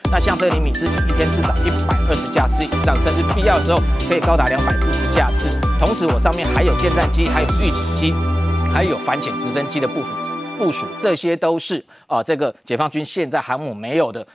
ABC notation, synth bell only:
X:1
M:4/4
L:1/8
Q:1/4=129
K:Em
V:1 name="Synth bell"
z3 a' g'2 e'2 | e'2 z6 | z3 a' g'2 g'2 | d'2 z6 |
e'8- | e'8 |]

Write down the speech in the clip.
那像这个厘米之级，一天至少一百二十架次以上，甚至必要的时候可以高达两百四十架次。同时我上面还有电战机，还有预警机，还有反潜直升机的部署。部署这些都是啊，这个解放军现在航母没有的。